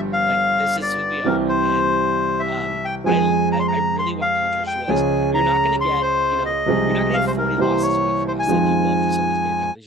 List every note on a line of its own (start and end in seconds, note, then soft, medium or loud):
0.00 1.16 G1 medium
0.00 1.16 G2 medium
0.00 1.15 F3 medium
0.00 1.16 B3 medium
0.00 1.17 D4 medium
0.00 1.17 G4 medium
0.13 0.76 F5 medium
0.82 1.28 D5 medium
1.24 2.98 C2 medium
1.24 2.98 C3 medium
1.24 2.97 E3 medium
1.24 2.98 G3 medium
1.24 2.99 C4 medium
1.24 2.99 G4 medium
1.24 1.36 A#4 medium
1.48 2.42 C5 medium
2.40 2.86 E5 medium
2.85 2.95 G5 medium
3.04 4.79 F2 medium
3.04 3.06 F3 medium
3.04 4.79 F3 medium
3.04 4.79 G#3 medium
3.04 4.80 C4 soft
3.04 3.49 G#5 medium
3.08 4.80 G#4 medium
3.52 3.59 A#5 medium
3.60 3.67 C6 medium
3.68 3.96 A#5 medium
3.99 4.09 C6 medium
4.21 4.63 F5 medium
4.67 4.90 G5 medium
4.88 6.60 C#2 medium
4.88 6.60 C#3 medium
4.88 6.59 F3 medium
4.88 6.59 G#3 medium
4.88 6.60 C#4 medium
4.88 6.61 G#4 medium
4.88 5.30 G#5 medium
5.35 5.76 A#5 loud
5.81 6.03 C6 medium
6.02 6.43 C5 medium
6.46 7.15 D#5 medium
6.67 7.54 C2 medium
6.67 7.54 C3 medium
6.67 7.53 F3 medium
6.67 7.54 G#3 medium
6.67 7.54 C4 medium
6.67 7.55 G#4 medium
7.14 7.25 F5 medium
7.27 7.32 C5 medium
7.38 7.60 A#4 medium
7.58 8.45 C2 medium
7.58 8.44 C3 medium
7.58 8.43 E3 medium
7.58 8.44 A#3 soft
7.58 8.45 C4 soft
7.58 7.83 C5 medium
7.62 8.45 G4 medium
7.83 8.24 C#5 medium
8.28 8.33 C5 medium
8.39 9.76 G#5 loud
8.47 9.76 F2 medium
8.47 9.76 D#3 medium
8.47 9.76 F3 medium
8.47 9.76 G#3 medium
8.47 9.76 C4 medium
8.51 9.76 F4 medium